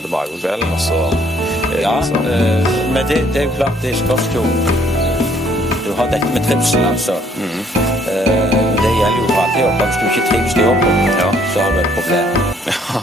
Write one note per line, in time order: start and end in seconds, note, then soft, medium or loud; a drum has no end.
0.61 1.09 E2 medium
0.61 1.11 B2 medium
0.61 1.10 E3 medium
0.61 1.11 G3 medium
0.61 1.11 B3 medium
0.61 1.12 E4 medium
0.61 high bongo medium
0.61 high conga soft
0.61 claves medium
0.87 1.29 E4 medium
0.87 1.29 E5 medium
0.87 high conga soft
1.12 1.48 E2 medium
1.12 1.62 E3 soft
1.12 1.62 G3 soft
1.12 1.62 B3 medium
1.12 1.63 E4 soft
1.12 high bongo medium
1.12 high conga medium
1.38 1.80 A3 medium
1.38 1.80 A4 medium
1.38 high conga soft
1.50 1.62 E2 medium
1.62 1.99 D2 medium
1.62 muted steel-string acoustic guitar stroke medium
1.62 high bongo medium
1.62 high conga soft
1.62 claves medium
1.88 2.13 A3 soft
1.88 2.13 D4 medium
1.88 2.13 F#4 medium
1.88 2.31 F#4 medium
1.88 2.31 F#5 medium
1.88 high conga soft
2.01 2.28 D3 medium
2.14 2.38 D3 soft
2.14 2.38 A3 medium
2.14 2.39 D4 medium
2.14 2.38 F#4 medium
2.14 high bongo medium
2.14 low bongo medium
2.14 high conga medium
2.26 2.63 F#2 medium
2.39 2.64 A3 medium
2.39 2.61 B3 medium
2.39 2.64 D4 medium
2.39 2.64 F#4 medium
2.39 2.61 B4 medium
2.39 high conga medium
2.39 claves medium
2.64 3.13 B1 medium
2.64 3.15 B2 medium
2.64 3.14 D#3 medium
2.64 2.86 F#3 medium
2.64 3.15 A3 medium
2.64 3.15 B3 medium
2.64 2.86 F#4 medium
2.64 3.15 F#4 medium
2.64 high bongo medium
2.64 high conga soft
2.90 3.33 A3 medium
2.90 3.33 A4 medium
2.90 high bongo soft
2.90 high conga soft
3.15 3.52 B1 medium
3.15 3.66 D#3 soft
3.15 3.65 A3 soft
3.15 3.66 B3 soft
3.15 3.66 F#4 soft
3.15 high bongo medium
3.15 high conga medium
3.15 claves medium
3.41 3.84 C5 medium
3.41 high bongo soft
3.41 high conga soft
3.53 3.66 B1 medium
3.66 4.03 A1 medium
3.66 muted steel-string acoustic guitar stroke medium
3.66 high bongo medium
3.66 high conga soft
3.92 4.35 E3 medium
3.92 4.17 A3 soft
3.92 4.17 C4 medium
3.92 4.17 E4 medium
3.92 4.35 E4 medium
3.92 high conga soft
3.92 claves medium
4.05 4.32 A2 medium
4.18 4.42 E3 medium
4.18 4.43 A3 medium
4.18 4.43 C4 medium
4.18 4.42 E4 medium
4.18 high bongo medium
4.18 low bongo medium
4.18 high conga soft
4.30 4.67 E2 medium
4.43 4.69 A3 soft
4.43 4.86 B3 medium
4.43 4.68 C4 medium
4.43 4.68 E4 medium
4.43 4.86 B4 medium
4.43 high bongo soft
4.43 high conga medium
4.69 5.17 E1 loud
4.69 5.19 B2 medium
4.69 5.19 E3 medium
4.69 5.19 G3 medium
4.69 5.20 B3 medium
4.69 5.20 E4 medium
4.69 high bongo medium
4.69 high conga soft
4.69 claves medium
4.95 5.37 E4 medium
4.95 5.37 E5 medium
4.95 high conga soft
5.20 5.56 E1 medium
5.20 5.70 E3 medium
5.20 5.70 G3 soft
5.20 5.70 B3 medium
5.20 5.71 E4 medium
5.20 high bongo medium
5.20 high conga medium
5.45 5.87 A3 medium
5.45 5.88 A4 medium
5.45 high conga soft
5.58 5.70 E1 medium
5.71 6.07 D2 medium
5.71 muted steel-string acoustic guitar stroke medium
5.71 high bongo medium
5.71 high conga soft
5.71 claves medium
5.97 6.22 A3 soft
5.97 6.22 D4 medium
5.97 6.21 F#4 medium
5.97 6.39 F#4 medium
5.97 6.39 F#5 medium
5.97 high conga soft
6.09 6.36 D3 medium
6.22 6.47 D3 soft
6.22 6.47 A3 medium
6.22 6.48 D4 medium
6.22 6.47 F#4 medium
6.22 high bongo medium
6.22 low bongo medium
6.22 high conga medium
6.35 6.71 A1 medium
6.48 6.72 A3 soft
6.48 6.69 B3 medium
6.48 6.73 D4 medium
6.48 6.72 F#4 medium
6.48 6.69 B4 medium
6.48 high conga medium
6.48 claves medium
6.73 6.92 B1 medium
6.73 6.90 A3 medium
6.73 6.90 B3 medium
6.73 6.90 D#4 loud
6.73 6.90 D#4 medium
6.73 6.90 F#4 medium
6.73 low bongo medium
6.73 high conga medium
6.73 claves loud
7.75 7.94 A1 medium
7.75 7.92 E3 medium
7.75 7.92 A3 medium
7.75 7.91 C4 medium
7.75 7.92 C4 medium
7.75 7.92 E4 medium
7.75 7.91 A4 medium
7.75 low bongo medium
7.75 high conga medium
7.75 claves medium
8.26 8.45 A1 medium
8.26 8.43 E3 medium
8.26 8.43 A3 medium
8.26 8.43 C4 medium
8.26 8.43 E4 medium
8.26 8.43 A4 medium
8.26 low bongo medium
8.26 high conga medium
8.26 claves medium
8.52 8.71 A1 medium
8.52 8.69 E3 medium
8.52 8.69 A3 medium
8.52 8.68 C4 medium
8.52 8.69 E4 medium
8.52 8.69 A4 medium
8.52 low bongo medium
8.52 high conga medium
8.52 claves medium
8.77 9.02 E1 medium
8.77 9.27 B2 medium
8.77 9.26 E3 medium
8.77 9.27 G3 medium
8.77 9.28 B3 medium
8.77 9.28 F#4 medium
8.77 9.25 B5 loud
8.77 high bongo medium
8.77 high conga soft
8.77 claves medium
9.03 9.45 G3 medium
9.03 9.45 B4 medium
9.03 high conga soft
9.16 9.64 E1 medium
9.28 9.78 E3 soft
9.28 9.78 G3 soft
9.28 9.78 B3 soft
9.28 9.79 F#4 medium
9.28 9.56 A5 loud
9.28 high bongo medium
9.28 high conga medium
9.54 9.75 E3 medium
9.54 9.75 E4 medium
9.54 9.75 E5 medium
9.54 9.81 G5 medium
9.54 high conga soft
9.66 9.91 B1 medium
9.79 10.01 G3 medium
9.79 10.01 G4 medium
9.79 10.01 B4 medium
9.79 10.58 F#5 loud
9.79 muted steel-string acoustic guitar stroke soft
9.79 high bongo medium
9.79 high conga soft
9.79 claves medium
10.05 10.30 E3 medium
10.05 10.47 G3 medium
10.05 10.30 G3 medium
10.05 10.30 B3 soft
10.05 10.29 F#4 medium
10.05 10.47 G4 medium
10.05 10.47 B4 medium
10.05 high conga soft
10.30 10.55 E1 medium
10.30 10.55 E3 soft
10.30 10.56 G3 medium
10.30 10.56 B3 medium
10.30 10.55 F#4 medium
10.30 high bongo medium
10.30 low bongo medium
10.30 high conga medium
10.56 10.80 F#1 medium
10.56 10.82 E3 soft
10.56 10.77 F3 medium
10.56 10.80 G3 medium
10.56 10.81 B3 medium
10.56 10.77 F4 medium
10.56 10.81 F#4 medium
10.56 10.82 E5 medium
10.56 10.78 F5 medium
10.56 high conga medium
10.56 claves medium
10.81 11.06 G1 loud
10.81 11.03 F3 medium
10.81 11.32 G3 medium
10.81 11.32 B3 medium
10.81 11.03 F4 medium
10.81 11.32 F4 medium
10.81 11.03 F5 medium
10.81 11.08 G5 medium
10.81 high bongo medium
10.81 high conga soft
11.07 11.49 B3 medium
11.07 11.49 B4 medium
11.07 11.32 D5 medium
11.07 11.50 D5 medium
11.07 high bongo soft
11.07 high conga soft
11.20 11.68 G1 medium
11.33 11.83 G3 medium
11.33 11.83 B3 medium
11.33 11.84 F4 soft
11.33 11.56 E5 medium
11.33 high bongo medium
11.33 high conga medium
11.33 claves medium
11.57 12.00 B3 medium
11.57 12.00 B4 medium
11.57 12.54 D5 medium
11.57 12.01 D5 medium
11.57 high bongo soft
11.57 high conga soft
11.70 11.95 D2 medium
11.84 muted steel-string acoustic guitar stroke medium
11.84 high bongo medium
11.84 high conga soft
12.09 12.30 F3 medium
12.09 12.34 B3 medium
12.09 12.34 F4 medium
12.09 12.30 F4 medium
12.09 12.31 F5 medium
12.09 high conga soft
12.09 claves medium
12.34 12.54 G1 medium
12.34 12.54 G3 soft
12.34 12.54 B3 medium
12.34 12.54 F4 medium
12.34 12.54 B4 medium
12.34 12.54 D5 medium
12.34 high bongo medium
12.34 low bongo medium
12.34 high conga soft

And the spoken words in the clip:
tilbake på kvelden, og så Ja, liksom øh, men det, det er jo klart, det spørs jo Du har dette med trivsel, altså. Mm. Uh, men det gjelder jo for alle jobber. Hvis du ikke trives i jobben, Ja. så har du et problem.